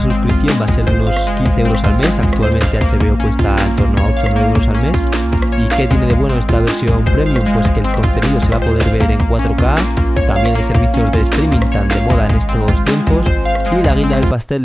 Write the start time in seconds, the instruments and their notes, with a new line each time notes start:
Already playing: 808-style bass G#1, synth keys G#3
0.10 synth keys C4, closed hi-hat
0.29 808-style bass G#1, synth keys F4, kick, closed hi-hat
0.49 synth keys G#3, snare, clap, closed hi-hat
0.55 closed hi-hat
0.62 closed hi-hat
0.68 808-style bass G#1, synth keys G#3, kick, closed hi-hat
0.87 808-style bass G#1, synth keys C5, kick, closed hi-hat
1.07 synth keys F5, closed hi-hat
1.12 closed hi-hat
1.17 cross-stick, closed hi-hat
1.21 closed hi-hat
1.26 808-style bass F#1, synth keys G#3, closed hi-hat
1.46 808-style bass G#1, synth keys G#3, kick, closed hi-hat
1.65 synth keys C4, closed hi-hat
1.71 cross-stick, closed hi-hat
1.78 closed hi-hat
1.84 808-style bass G#1, synth keys F4, kick, closed hi-hat, open hi-hat
1.89 closed hi-hat
1.94 closed hi-hat
1.99 closed hi-hat
2.04 synth keys G#3, snare, clap, closed hi-hat
2.13 closed hi-hat
2.23 808-style bass G#1, synth keys G#3, kick, closed hi-hat
2.30 cross-stick, closed hi-hat
2.36 closed hi-hat
2.42 808-style bass D#2, synth keys C5, closed hi-hat
2.47 closed hi-hat
2.52 closed hi-hat
2.57 closed hi-hat
2.62 808-style bass G#1, synth keys F5, kick, snare, clap, closed hi-hat
2.81 808-style bass A#1, synth keys A#3, kick, closed hi-hat
3.00 808-style bass A#1, synth keys A#3, kick, closed hi-hat
3.20 synth keys C#4, closed hi-hat
3.39 808-style bass A#1, synth keys F4, kick, closed hi-hat
3.58 synth keys A#3, snare, clap, closed hi-hat
3.65 closed hi-hat
3.71 closed hi-hat
3.77 808-style bass A#1, synth keys A#3, kick, closed hi-hat
3.97 808-style bass A#1, synth keys C#5, kick, closed hi-hat
4.17 synth keys F5, closed hi-hat
4.21 closed hi-hat
4.26 cross-stick, closed hi-hat
4.31 closed hi-hat
4.36 synth keys A#3, closed hi-hat
4.55 808-style bass A#1, synth keys A#3, kick, closed hi-hat
4.74 synth keys C#4, closed hi-hat
4.81 closed hi-hat
4.88 closed hi-hat
4.94 808-style bass A#1, synth keys F4, kick, closed hi-hat
5.00 closed hi-hat
5.04 closed hi-hat
5.07 closed hi-hat
5.13 synth keys A#3, snare, clap, closed hi-hat
5.23 808-style bass C#2
5.32 808-style bass A#1, synth keys A#3, kick, closed hi-hat
5.37 closed hi-hat
5.42 cross-stick, closed hi-hat
5.47 closed hi-hat
5.52 synth keys C#5, closed hi-hat
5.71 synth keys F5, snare, clap, closed hi-hat
5.91 808-style bass G#1, synth keys G#3, kick, closed hi-hat
6.10 808-style bass G#1, synth keys G#3, kick, closed hi-hat
6.29 synth keys C4, closed hi-hat
6.49 808-style bass G#1, synth keys F4, kick, closed hi-hat
6.68 synth keys G#3, snare, clap, closed hi-hat
6.75 closed hi-hat
6.81 closed hi-hat
6.87 808-style bass G#1, synth keys G#3, kick, closed hi-hat
7.06 808-style bass G#1, synth keys C5, kick, closed hi-hat
7.26 synth keys F5, closed hi-hat
7.31 closed hi-hat
7.36 cross-stick, closed hi-hat
7.41 closed hi-hat
7.46 808-style bass F#1, synth keys G#3, closed hi-hat
7.65 808-style bass G#1, synth keys G#3, kick, closed hi-hat
7.84 synth keys C4, closed hi-hat
7.91 cross-stick, closed hi-hat
7.97 closed hi-hat
8.03 808-style bass G#1, synth keys F4, kick, closed hi-hat, open hi-hat
8.09 closed hi-hat
8.13 closed hi-hat
8.18 closed hi-hat
8.23 synth keys G#3, snare, clap, closed hi-hat
8.33 closed hi-hat
8.42 808-style bass G#1, synth keys G#3, kick, closed hi-hat
8.49 cross-stick, closed hi-hat
8.55 closed hi-hat
8.62 808-style bass D#2, synth keys C5, closed hi-hat
8.67 closed hi-hat
8.71 closed hi-hat
8.76 closed hi-hat
8.81 808-style bass G#1, synth keys F5, kick, snare, clap, closed hi-hat
9.00 808-style bass A#1, synth keys A#3, kick, closed hi-hat
9.20 808-style bass A#1, synth keys A#3, kick, closed hi-hat
9.39 synth keys C#4, closed hi-hat
9.58 808-style bass A#1, synth keys F4, kick, closed hi-hat
9.78 synth keys A#3, snare, clap, closed hi-hat
9.84 closed hi-hat
9.91 closed hi-hat
9.97 808-style bass A#1, synth keys A#3, kick, closed hi-hat
10.16 808-style bass A#1, synth keys C#5, kick, closed hi-hat
10.36 synth keys F5, closed hi-hat
10.41 closed hi-hat
10.46 cross-stick, closed hi-hat
10.50 closed hi-hat
10.55 synth keys A#3, closed hi-hat
10.74 808-style bass A#1, synth keys A#3, kick, closed hi-hat
10.94 synth keys C#4, closed hi-hat
11.00 closed hi-hat
11.07 closed hi-hat
11.13 808-style bass A#1, synth keys F4, kick, closed hi-hat
11.20 closed hi-hat
11.23 closed hi-hat
11.26 closed hi-hat
11.32 synth keys A#3, snare, clap, closed hi-hat
11.42 808-style bass C#2
11.52 808-style bass A#1, synth keys A#3, kick, closed hi-hat
11.57 closed hi-hat
11.62 cross-stick, closed hi-hat
11.67 closed hi-hat
11.72 synth keys C#5, closed hi-hat
11.91 synth keys F5, snare, clap, closed hi-hat
12.10 808-style bass G#1, synth keys G#3, kick, closed hi-hat
12.29 808-style bass G#1, synth keys G#3, kick, closed hi-hat
12.49 synth keys C4, closed hi-hat
12.68 808-style bass G#1, synth keys F4, kick, closed hi-hat
12.87 synth keys G#3, snare, clap, closed hi-hat
12.94 closed hi-hat
13.00 closed hi-hat
13.06 808-style bass G#1, synth keys G#3, kick, closed hi-hat
13.26 808-style bass G#1, synth keys C5, kick, closed hi-hat
13.45 synth keys F5, closed hi-hat
13.50 closed hi-hat
13.55 cross-stick, closed hi-hat
13.60 closed hi-hat
13.65 808-style bass F#1, synth keys G#3, closed hi-hat
13.84 808-style bass G#1, synth keys G#3, kick, closed hi-hat
14.04 synth keys C4, closed hi-hat
14.10 cross-stick, closed hi-hat
14.17 closed hi-hat
14.22 808-style bass G#1, synth keys F4, kick, closed hi-hat, open hi-hat
14.28 closed hi-hat